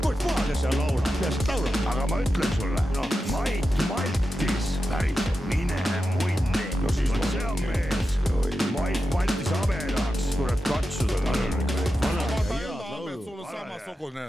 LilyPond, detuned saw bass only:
\new Staff \with { instrumentName = "Detuned saw bass" } { \clef bass \time 4/4 \key fis \minor \tempo 4 = 175 fis,,8 fis,,4 cis,2~ cis,8 | fis,,4 a,,8 fis,,4. fis,,4~ | fis,,8 r4 fis,,4. r8 fis,8 | fis,,4 a,,8 fis,,4. fis,,4~ |
fis,,8 fis,4. fis,4 r8 fis,,8 | fis,,4 a,,8 fis,,4. fis,,4~ | fis,,8 r4 fis,,4. r8 fis,8 | fis,,4 a,,8 fis,,4. fis,,4~ |
fis,,8 fis,,4 cis,2~ cis,8 | fis,,8 r2. r8 | }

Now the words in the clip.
pusspuha, kes seal laulab, peaasi, et laulab. aga ma ütlen sulle Noh. Mait Maltis, päriselt, mine munni No vot see on mees. Mait Maltis habe tahaks kurat katsuda. tal on ikka need vanad ja head laulud. sul on samasugune